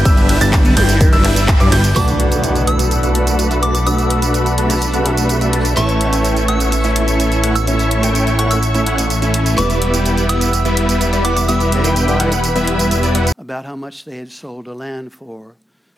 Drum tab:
RD |--x---x---x---x-|----------------|----------------|----------------|
HH |xxoxxxoxxxoxxxox|xxxxxxxxxxxxxxxx|xxxxxxxxxxxxxxxx|xxxxxxxxxxxxxxxx|
TB |xx-xxx-xxx-xxx-x|xx-xxx-xxx-xxx-x|xx-xxx-xxx-xxx-x|xx-xxx-xxx-xxx-x|
CP |----x-----x-x---|----------------|----------------|----------------|
BD |o---o---o---o---|----------------|----------------|----------------|

RD |----------------|----------------|----------------|
HH |xxxxxxxxxxxxxxxx|xxxxxxxxxxxxxxxx|xxxxxxxxxxxxxxxx|
TB |xx-xxx-xxx-xxx-x|xx-xxx-xxx-xxx-x|xx-xxx-xxx-xxx-x|
CP |----------------|----------------|----------------|
BD |----------------|----------------|----------------|